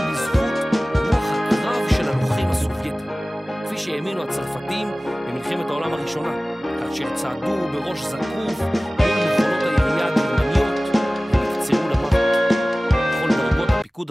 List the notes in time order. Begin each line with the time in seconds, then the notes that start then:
Already playing: D#2 D#3 A#3 C#4 D#4 G4 A#4 D#5
0.16 C5, closed hi-hat
0.25 A#4
0.33 A#3 C#4 D#4 F4 G4 A#4 C#5, kick, closed hi-hat
0.45 snare
0.56 closed hi-hat
0.72 A#3 C#4 D#4 A#4, snare, closed hi-hat
0.95 A#4, kick, closed hi-hat
1.03 snare
1.11 G#1 G#2 G#3 C4 D#4 G#4, kick, closed hi-hat
1.34 closed hi-hat
1.51 G#3 C4 D#4 G#4, snare, closed hi-hat
1.74 closed hi-hat
1.90 G#3 C4 D#4 G4, kick, snare
2.02 snare
2.13 high tom
2.21 high tom
2.30 G#3 C4 D#4 G#4, mid tom
2.41 mid tom
2.52 floor tom
2.61 floor tom
2.69 G#1 G#2 D#3 G#3 C4 D#4 G#4
3.08 G#3 C4 D#4 A#4
3.48 G#3 C4 D#4 G#4
3.89 G4 C5
4.11 A#4 D#5
4.28 C#2 C#3 F3 G#3 C#4 F4 G#4
4.67 G#3 C#4 F4 G#4
5.05 G#3 C#4 F4 A#4
5.29 F5
5.45 G#3 C#4 F4 G#4 G#5
5.69 C6
5.83 A#1 A#2 A#3 C#4 F4 A#4
6.23 A#3 C#4 F4 A#4
6.63 D#2 D#3 G3 C#4 D#4 G4 A#4
7.02 C#4 D#4 G4 C5
7.41 D#2 D#3 G#3 C4 D#4 G#4 C5
7.82 D#5 G#5
8.03 A#4 D#5
8.19 D#2 D#3 G3 A#3 D#4 G4 A#4, snare
8.47 snare
8.59 A#3 D#4 G4 C#5 G5, mid tom
8.74 snare
8.85 G#5
8.98 G#1 G#2 D#3 G#3 C4 D#4 G#4 C5 D#5, kick, crash
9.21 ride
9.37 G#3 C4 D#4 G#4 C5 C#5, snare, ride
9.60 C5, ride
9.76 G#3 C4 D#4 G#4 A#4 C5, kick, ride
9.88 snare
9.99 ride
10.15 G#3 C4 D#4 G#4 C5, snare, ride
10.38 C#4 F4 G#4, kick, ride
10.55 C#2 C#3 F3 G#3 C#4 F4 G#4 C#5, kick, ride
10.76 ride
10.94 G#3 C#4 F4 G#4 C5, snare, ride
11.16 ride
11.33 G#3 C#4 F4 G#4 C5, kick, ride
11.44 snare
11.55 ride
11.72 G#3 C#4 F4 G#4 C5, snare, ride
11.94 kick, ride
12.03 snare
12.10 A#1 A#2 A#3 C#4 F4 A#4 C#5, kick, ride
12.33 ride
12.50 A#3 C#4 F4 A#4 C#5, snare, ride
12.73 A#4, ride
12.90 D#2 D#3 A#3 C#4 D#4 G4 A#4 C5, kick, ride
13.12 ride
13.30 A#3 C#4 D#4 G4 A#4, snare, ride
13.51 kick, ride
13.68 D#2 D#3 G#3 C4 D#4 G#4 C5, kick, ride